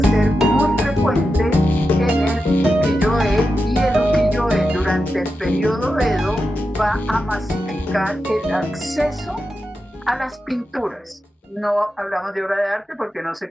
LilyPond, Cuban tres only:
\new Staff \with { instrumentName = "Cuban tres" } { \time 4/4 \key aes \dorian \tempo 4 = 160 aes''4 bes''4 aes''4 r4 | r4. f''4. ees''8 ces''8~ | ces''8 aes''4. ges''8 ees''4 r8 | ees''8 f''8 r2. |
ges''8 aes''8 r2. | ges''8 aes''8 r4 des''8 ees''8 fes''8 f''8 | ges''8 f''8 \tuplet 3/2 { ges''8 aes''8 ges''8 } f''8 aes'8 ces''8 ees''8 | des''8 r2 f''8 ees''8 des''8 |
ces''8 ees'8 r4. ees''8 des''8. r16 | }